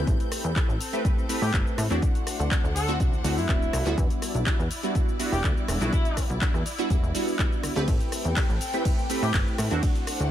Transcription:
Already playing: A3 C4 E4 G4 B4 G6
0.07 A1 C4 A4, kick, closed hi-hat, shaker
0.20 closed hi-hat, shaker
0.32 cross-stick, open hi-hat, shaker
0.44 E2, closed hi-hat, shaker
0.56 A3 C4 E4 G4 B4, kick, clap, closed hi-hat, shaker
0.69 A1, shaker
0.81 open hi-hat, shaker
0.93 A3 C4 E4 G4 B4, closed hi-hat, shaker
1.04 A3 C4 E4 G4 B4, kick, closed hi-hat, shaker
1.19 shaker
1.29 A3 C4 E4 G4 B4, open hi-hat, shaker
1.42 A2 G4, shaker
1.53 G1 A3 C4 E4 G4 B4, kick, clap, shaker
1.67 shaker
1.78 A2, cross-stick, open hi-hat, shaker
1.90 E2 A3 C4 D4 E4 F#4, closed hi-hat, shaker
2.02 D4 C5 F#5, kick, closed hi-hat, shaker
2.15 closed hi-hat, shaker
2.27 cross-stick, open hi-hat, shaker
2.40 D2, closed hi-hat, shaker
2.51 A3 C4 D4 E4 F#4, kick, clap, closed hi-hat, shaker
2.64 D2, shaker
2.76 A4, open hi-hat, shaker
2.88 A3 C4 D4 E4 F#4, closed hi-hat, shaker
3.00 C2 A3 C4 D4 E4 F#4, kick, closed hi-hat, shaker
3.13 D2, shaker
3.24 D2 A3 C4 D4 E4 F#4, open hi-hat, shaker
3.37 F#2 E4, shaker
3.49 D1 C4 D4 E4 F#4, kick, clap, closed hi-hat, shaker
3.62 shaker
3.73 C2, cross-stick, open hi-hat, shaker
3.85 D2 G3 B3 D4 E4 F#4, closed hi-hat, shaker
3.98 E2 E4 D5, kick, closed hi-hat, shaker
4.10 closed hi-hat, shaker
4.22 cross-stick, open hi-hat, shaker
4.35 B1, closed hi-hat, shaker
4.46 G3 B3 D4 E4 F#4, kick, clap, closed hi-hat, shaker
4.59 E2, shaker
4.71 open hi-hat, shaker
4.83 G3 B3 D4 E4 F#4, closed hi-hat, shaker
4.95 G3 B3 D4 E4 F#4, kick, closed hi-hat, shaker
5.09 shaker
5.19 G3 B3 D4 E4 F#4, open hi-hat, shaker
5.32 E1 G4, shaker
5.44 D2 G3 B3 D4 E4 F#4, kick, clap, closed hi-hat, shaker
5.57 shaker
5.68 E1, cross-stick, open hi-hat, shaker
5.80 B1 G3 B3 D4 E4 F#4, closed hi-hat, shaker
5.93 E4, kick, closed hi-hat, shaker
6.05 closed hi-hat, shaker
6.17 kick, cross-stick, open hi-hat, shaker
6.30 B1, closed hi-hat, shaker
6.41 G3 B3 D4 E4 F#4, kick, clap, closed hi-hat, shaker
6.54 E2, cross-stick, shaker
6.66 open hi-hat, shaker
6.78 G3 B3 D4 E4 F#4, closed hi-hat, shaker
6.90 E1 G3 D4 F#4, kick, closed hi-hat, shaker
7.03 E1, shaker
7.14 G3 B3 D4 E4 F#4, open hi-hat, shaker
7.28 shaker
7.39 G3 B3 E4 F#4, kick, clap, closed hi-hat, shaker
7.52 shaker
7.63 D2, cross-stick, open hi-hat, shaker
7.75 D2 A3 C4 E4 G4 B4, closed hi-hat, shaker
7.88 A1 C4 A4 G5, kick, closed hi-hat, ride, shaker
8.00 closed hi-hat, shaker
8.12 cross-stick, open hi-hat, shaker
8.25 E2, closed hi-hat, shaker
8.36 A3 C4 E4 G4 B4, kick, clap, closed hi-hat, ride, shaker
8.49 A1, shaker
8.61 open hi-hat, shaker
8.73 A3 C4 E4 G4 B4, closed hi-hat, shaker
8.85 A3 E4 G4, kick, closed hi-hat, ride, shaker
8.99 shaker
9.09 A3 C4 E4 G4 B4, open hi-hat, shaker
9.22 A2 G4, shaker
9.34 G1 C4 E4 G4 B4, kick, clap, closed hi-hat, ride, shaker
9.47 shaker
9.58 A2, cross-stick, open hi-hat, shaker
9.70 E2 A3 C4 D4 E4 F#4, closed hi-hat, shaker
9.83 D4 C5 F#5, kick, closed hi-hat, ride, shaker
9.95 closed hi-hat, shaker
10.07 cross-stick, open hi-hat, shaker
10.20 D2, closed hi-hat, shaker

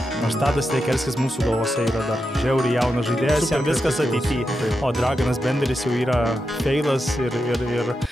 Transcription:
Already playing: D#3 A#3 C#4 D#4 F#4
0.00 D#5
0.10 D#3 F#4
0.22 D#2 D#4, closed hi-hat
0.34 C#4 D#6, closed hi-hat
0.46 D#2 F#4 A#4, kick, closed hi-hat
0.58 D#4
0.69 D#2 C#4 C#6, closed hi-hat
0.81 D#2 F#4, closed hi-hat
0.93 D#2 D#4, kick, snare, clap, closed hi-hat
1.05 C#4
1.17 D#2 A#5, closed hi-hat
1.29 D#4, closed hi-hat
1.40 C#2 E3 C#4 E4 G#4 C#5, kick, closed hi-hat
1.52 D#4 E6
1.64 C#3 C#4, closed hi-hat
1.76 E4 C#6, closed hi-hat
1.88 C#2 D#4 E5, kick, snare, clap, closed hi-hat
1.99 C#3 C#4 D#6
2.11 C#2 E4, closed hi-hat
2.23 D#4 D#6, closed hi-hat
2.35 C#2 C#4 E5, kick, closed hi-hat
2.47 E4
2.58 C#2 D#4 C#6, closed hi-hat
2.70 C#4, closed hi-hat
2.82 C#2 E4, kick, snare, clap, closed hi-hat
2.94 D#4
3.06 C#2 C#4 C#5 D#6, closed hi-hat
3.17 E4, closed hi-hat
3.29 G#2 B3 D#4 G#4 B5, kick, closed hi-hat
3.41 B3
3.53 G#4 B5, closed hi-hat
3.65 D#4, closed hi-hat
3.76 G#2 B3 G#5, kick, snare, clap, closed hi-hat
3.88 G#3 G#4
4.00 G#2 D#4, closed hi-hat
4.12 B3 D#6, closed hi-hat
4.24 G#2 G#4, kick, closed hi-hat, high tom
4.36 D#4, high tom
4.47 G#2 B3 C#6, closed hi-hat, mid tom
4.59 G#2 G#4, closed hi-hat, mid tom
4.71 G#2 D#4, kick, closed hi-hat, mid tom
4.83 B3
4.95 F#2 B5, floor tom, open hi-hat
5.06 D#4, closed hi-hat, floor tom
5.18 G#2 D#3 G#3 B3 D#4 G#4, kick, closed hi-hat
5.30 B3
5.42 G#2 G#4, closed hi-hat
5.54 G#2 G#3, closed hi-hat
5.65 B3, kick, snare, closed hi-hat
5.77 G#2 G#4
5.89 G#2 G#3, closed hi-hat
6.01 B3, closed hi-hat
6.13 G#4, kick, closed hi-hat
6.25 G#2 G#3
6.36 B3, closed hi-hat
6.48 G#3 G#4, closed hi-hat
6.60 G#2 G#3, kick, snare, closed hi-hat
6.72 B3
6.84 B2 G#4, closed hi-hat
6.96 closed hi-hat
7.07 G#2 B3, kick, closed hi-hat
7.19 G#4
7.31 G#2 G#3, closed hi-hat
7.43 G#2 B3, closed hi-hat
7.54 G#4, kick, snare, closed hi-hat
7.66 G#2 G#3
7.78 G#2 B3, closed hi-hat
7.90 G#4, closed hi-hat
8.02 G#3, kick, closed hi-hat

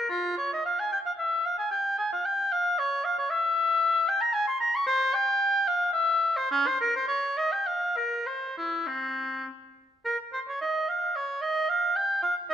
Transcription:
0.09 F4
0.38 C#5
0.53 D#5
0.65 F5
0.80 G#5
0.92 G5
1.06 F5
1.19 E5
1.46 F5
1.58 G#5
1.71 G5
1.98 G#5
2.13 F5
2.25 G5
2.52 F5
2.79 C#5
3.05 F5
3.19 C#5
3.30 E5
4.09 G5
4.21 A#5
4.33 G#5
4.48 C6
4.60 A#5
4.76 C#6
4.87 C5
5.14 G5
5.68 F5
5.93 E5
6.36 C5
6.51 C#4
6.67 C5
6.81 A#4
6.96 C5
7.08 C#5
7.38 D#5
7.52 G5
7.67 F5
7.96 A#4
8.27 C5
8.58 E4
8.87 C4
10.05 A#4
10.33 C5
10.48 C#5
10.61 D#5
10.88 F5
11.16 C#5
11.42 D#5
11.69 F5
11.96 G5
12.23 F5
12.50 D#5

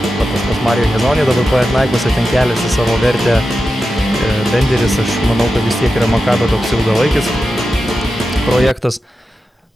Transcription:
0.03 G1 G2 D3 G3, snare
0.20 B1 G2 D3 G3, kick, open hi-hat
0.35 G1 G2 D3 G3, snare
0.44 kick
0.51 G1 G2 D3 G3, kick, open hi-hat
0.66 G2 D3 G3, snare
0.82 G1 G2 D3 G3, kick, open hi-hat
0.98 G1 G2 D3 G3, snare
1.07 kick
1.13 G1 G2 D3 G3, kick, open hi-hat
1.29 F2 G2 D3 G3, snare
1.45 D2 G2 D3 G3, kick, open hi-hat
1.61 D2 G2 D3 G3, snare
1.70 kick
1.77 G1 G2 D3 G3, kick, open hi-hat
1.92 A#1 A#2 F3 A#3, snare
2.08 A#1 A#2 F3 A#3, kick, open hi-hat
2.25 A#1 A#2 F3 A#3, snare
2.33 kick
2.40 A#1 A#2 F3 A#3, kick, open hi-hat
2.55 A#1 A#2 F3 A#3, snare
2.71 D2 A#2 F3 A#3, kick, open hi-hat
2.87 A#1 A#2 F3 A#3, snare
2.96 kick
3.02 A#1 A#2 F3 A#3, kick, open hi-hat
3.18 A#1 A#2 F3 A#3, snare
3.34 C2 C3 G3 C4, kick, open hi-hat
3.50 C2 C3 G3 C4, snare
3.59 kick
3.65 C2 C3 G3 C4, kick, open hi-hat
3.81 A2 C3 G3 C4, snare
3.97 G2 C3 G3 C4, kick, open hi-hat
4.13 G2 C3 G3 C4, snare
4.22 kick
4.29 C2 C3 G3 C4, kick, open hi-hat
4.45 C2 C3 G3 C4, snare
4.61 G1 G2 D3 G3, kick, crash
4.77 G1 G2 D3 G3, snare
4.85 kick
4.92 G1 G2 D3 G3, kick, open hi-hat
5.07 G1 G2 D3 G3, snare
5.23 B1 G2 D3 G3, kick, open hi-hat
5.39 G1 G2 D3 G3, snare
5.47 kick
5.53 G1 G2 D3 G3, kick, open hi-hat
5.69 G2 D3 G3, snare
5.85 G1 G2 D3 G3, kick, open hi-hat
6.00 G1 G2 D3 G3, snare
6.09 kick
6.16 G1 G2 D3 G3, kick, open hi-hat
6.31 F2 G2 D3 G3, snare
6.47 D2 G2 D3 G3, kick, open hi-hat
6.63 D2 G2 D3 G3, snare
6.72 kick
6.78 A1 G2 D3 G3, kick, open hi-hat
6.94 A#1 A#2 F3 A#3, snare
7.11 A#1 A#2 F3 A#3, kick, open hi-hat
7.26 A#1 A#2 F3 A#3, snare
7.34 kick
7.41 A#1 A#2 F3 A#3, kick, open hi-hat
7.57 A#1 A#2 F3 A#3, snare
7.73 D2 A#2 F3 A#3, kick, open hi-hat
7.88 A#1 A#2 F3 A#3, snare
7.97 kick
8.04 A#1 A#2 F3 A#3, kick, open hi-hat
8.19 F1 A#2 F3 A#3, snare
8.35 G1 G2 D3 G3, kick, open hi-hat
8.50 G1 G2 D3 G3, snare
8.59 kick
8.66 G1 G2 D3, kick, open hi-hat

